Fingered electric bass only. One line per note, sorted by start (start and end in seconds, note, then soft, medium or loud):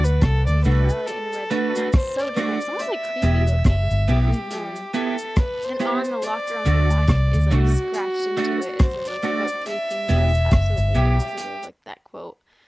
0.00 0.19 D2 loud
0.23 0.45 C2 loud
0.48 0.64 D2 medium
0.66 0.88 C2 loud
3.23 3.62 E1 loud
3.66 3.88 F#1 medium
3.91 4.07 G1 medium
4.09 4.31 B1 medium
6.66 7.05 D2 loud
7.09 7.32 C2 medium
7.34 7.50 D2 medium
7.52 7.75 C2 medium
10.10 10.49 E1 medium
10.52 10.75 F#1 medium
10.78 10.94 G1 medium
10.96 11.18 B1 medium